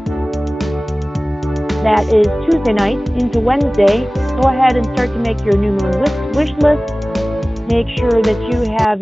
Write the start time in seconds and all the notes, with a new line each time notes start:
0.06 D2 D3 D4 F#4 A4, kick, closed hi-hat
0.33 D2, closed hi-hat
0.47 closed hi-hat
0.61 D2, snare, closed hi-hat
0.88 D2, closed hi-hat
1.02 closed hi-hat
1.15 D2, kick, closed hi-hat
1.42 D2 D4 F#4 A4, closed hi-hat
1.56 closed hi-hat
1.70 D2, snare, clap, closed hi-hat
1.97 D2, open hi-hat
2.10 closed hi-hat
2.24 G1 B3 D4 G4 B4, kick, closed hi-hat
2.52 G1, closed hi-hat
2.65 closed hi-hat
2.79 G1, snare, closed hi-hat
3.06 G1, kick, closed hi-hat
3.20 closed hi-hat
3.33 G1, kick, closed hi-hat
3.61 G1 D4 G4 B4, kick, closed hi-hat
3.74 closed hi-hat
3.88 G1, snare, clap, closed hi-hat
4.15 C2 C3 C4 D4 G4 C5, kick, open hi-hat
4.29 closed hi-hat
4.43 kick, closed hi-hat
4.70 C2, closed hi-hat
4.84 closed hi-hat
4.97 C2, snare, closed hi-hat
5.25 C2, closed hi-hat
5.38 closed hi-hat
5.52 C2, kick, closed hi-hat
5.79 C2 D4 G4 C5, closed hi-hat
5.93 closed hi-hat
6.06 C2, snare, clap, closed hi-hat
6.33 C2, open hi-hat
6.47 closed hi-hat
6.61 A1 E3 A3 C#4 E4 A4 C#5, kick, closed hi-hat
6.88 A1, closed hi-hat
7.02 closed hi-hat
7.15 A1, snare, closed hi-hat
7.43 A1, kick, closed hi-hat
7.56 closed hi-hat
7.70 A1, kick, closed hi-hat
7.97 A1 E4 A4 B4, kick, closed hi-hat
8.11 closed hi-hat
8.24 A1, snare, clap, closed hi-hat
8.52 A1, kick, open hi-hat
8.65 closed hi-hat
8.79 D2 F#4 A4 D5, kick, closed hi-hat, crash